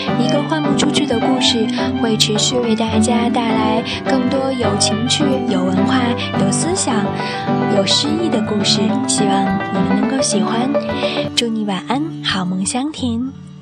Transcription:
Already playing: G1 G2
0.06 D3 G3 B3 D4 G4 D5
0.21 D#5
0.35 D2 D3 D5
0.50 G5
0.63 D3 G3 B3 D4 G4
0.92 C2 C3 E5
1.08 G5
1.20 E3 G3 C4 E4 F#5
1.35 C4 E4 A5
1.50 B1 B2 G5
1.65 C5
1.78 C2 C3 G3 C4 E4 E5
1.93 G5
2.06 D2 D3
2.35 G1 D3 A3 D4 F#4
2.49 D4 F#4 B4
2.63 A1 A2 A4
2.78 D4
2.91 B1 D3 A3 D4 F#4
3.06 A4
3.19 C2 C3 G4
3.34 G#4
3.47 C2 E3 G3 C4 E4 A4
3.62 C4 E4 B4
3.76 B1 G2 C5
3.92 E4
4.05 A1 E3 G3 C4 E4 G4
4.20 C5
4.33 G1 G2 B4
4.49 C5
4.62 D3 G3 B3 D4 G4 D5
4.77 D#5
4.91 D2 D3 D5
5.06 G5
5.19 D3 G3 B3 D4 G4
5.34 B3 G4
5.48 C2 C3 C5
5.64 E4
5.75 E3 G3 C4 E4 G4
5.92 C5
6.05 G1 G2 B4
6.21 D5
6.33 D3 G3 B3 D4 G4
6.62 G1 G2 G3
6.77 D4
6.89 A1 D3 G3 B3 G4 A4
7.05 G3
7.19 B1 D3 B4
7.33 G4
7.46 C2 D3 G3 B3 G4
7.62 B4
7.75 D2 D3 D5
7.91 B4
8.03 D3 A3 D4 F#4 A4
8.19 D4
8.32 A1 A2 D4
8.47 A3
8.60 D3 A3 D4 F#4
8.75 A3 D4 F#4
8.89 C2 C3 G3
9.04 E4
9.17 A1 E3 G3 C4 E4 G4
9.32 G3
9.46 B1 G2 G4
9.60 G4
9.74 C2 E3 G3 C4 E4
9.89 C4 E4 B4
10.03 D2 D3 A4
10.19 D5
10.32 D3 A3 D4 F#4
10.47 A3
10.60 A1 A2 D4
10.74 D5
10.89 D3 A3 D4 F#4 B4
11.03 D5
11.17 D2 D3 D5

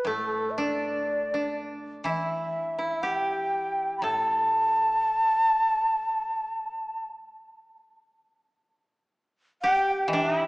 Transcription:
0.05 A2 A3 A4
0.50 E5
0.58 D4 D5
1.34 D4
2.04 E3 E4 E5
2.78 E4
3.02 G4 F#5
3.16 G5
3.98 B5
4.02 A2 A4 A5
9.62 G4 G5
10.03 G5
10.08 E3 D#5
10.13 D4
10.19 E5
10.38 E4

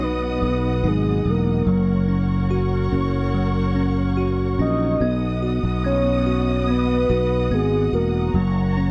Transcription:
Already playing: B1 B2 F#3 B3 F#4 D#5 F#5 D#6
0.01 D#4 B4
0.42 B1 F#3
0.84 G#1 D#4
0.88 G#4
1.25 E1 F#3
1.30 A#4
1.67 F#1 F#3 A#4 C#5 F#5 C#6
2.08 C#4
2.51 F#4
2.92 F#1 C#4
3.34 F#3
3.76 C#4
4.17 F#4
4.59 A#1 C#4 D#5
5.01 B1 B3 D#5 F#5 D#6
5.43 F#4
5.63 B1
5.85 B3 C#5
6.27 F#4
6.67 B3 B4
7.10 B1 F#4
7.51 G#1 B3 G#4
7.93 E1 F#4 A#4
8.34 F#1 F#3 C#5 A#5 C#6
8.77 C#4

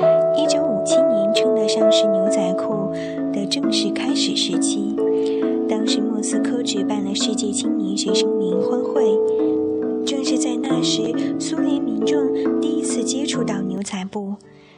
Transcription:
0.00 E3 E5
0.45 D4 D5
0.90 E4 E5
1.36 A4
1.80 E4 E5
2.26 C#4
2.72 E3
3.18 C#4
3.63 A3 E4
4.09 C#4
4.53 C#4 E4
4.98 A4
5.42 B3 E4
5.80 C#4
5.87 B3 C#4
6.32 A3 C#4
6.77 C#4
7.20 B3
7.64 D#4
8.08 A3 A4
8.52 B4
8.96 A4
9.39 D#4
9.82 B3
10.27 D#4
10.70 E3 E4
11.14 C#4
11.57 C#4 E4
12.01 A4
12.45 B3 E4
12.90 B3
13.33 E3 B3

